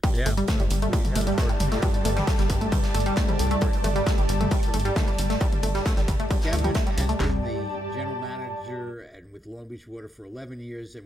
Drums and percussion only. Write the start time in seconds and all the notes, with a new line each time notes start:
0.03 kick, closed hi-hat
0.15 closed hi-hat
0.26 closed hi-hat, open hi-hat
0.37 closed hi-hat
0.48 kick, snare, closed hi-hat, mid tom
0.60 closed hi-hat
0.70 closed hi-hat, open hi-hat
0.82 closed hi-hat
0.93 kick, closed hi-hat
1.05 open hi-hat, mid tom
1.15 closed hi-hat, open hi-hat
1.21 closed hi-hat
1.27 closed hi-hat
1.38 kick, snare, closed hi-hat
1.49 closed hi-hat
1.60 closed hi-hat, open hi-hat, mid tom
1.72 snare, closed hi-hat
1.82 kick, closed hi-hat
1.94 closed hi-hat
2.05 closed hi-hat, open hi-hat
2.17 snare, closed hi-hat, mid tom
2.27 kick, snare, closed hi-hat
2.39 snare, open hi-hat
2.50 kick, closed hi-hat, open hi-hat
2.61 closed hi-hat
2.72 kick, closed hi-hat, mid tom
2.83 snare, closed hi-hat
2.94 closed hi-hat, open hi-hat
3.00 closed hi-hat
3.06 closed hi-hat
3.16 kick, snare, closed hi-hat
3.29 closed hi-hat, mid tom
3.39 closed hi-hat, open hi-hat
3.51 closed hi-hat
3.61 kick, closed hi-hat
3.73 closed hi-hat
3.84 closed hi-hat, open hi-hat, mid tom
3.96 closed hi-hat
4.06 kick, snare, closed hi-hat
4.18 closed hi-hat
4.29 closed hi-hat, open hi-hat
4.41 closed hi-hat, mid tom
4.51 kick, closed hi-hat
4.63 open hi-hat
4.74 closed hi-hat, open hi-hat
4.80 closed hi-hat
4.85 closed hi-hat
4.96 kick, snare, closed hi-hat, mid tom
5.08 closed hi-hat
5.18 closed hi-hat, open hi-hat
5.30 snare, closed hi-hat
5.41 kick, closed hi-hat
5.53 closed hi-hat, mid tom
5.63 closed hi-hat, open hi-hat
5.75 snare, closed hi-hat
5.86 kick, snare, closed hi-hat
5.97 snare, open hi-hat
6.08 kick, closed hi-hat, open hi-hat, mid tom
6.20 closed hi-hat
6.31 kick, closed hi-hat
6.42 snare, closed hi-hat
6.53 closed hi-hat, open hi-hat
6.59 closed hi-hat
6.64 closed hi-hat, mid tom
6.75 kick, snare, closed hi-hat
6.87 closed hi-hat
6.98 closed hi-hat, open hi-hat
7.09 closed hi-hat
7.20 snare, clap, floor tom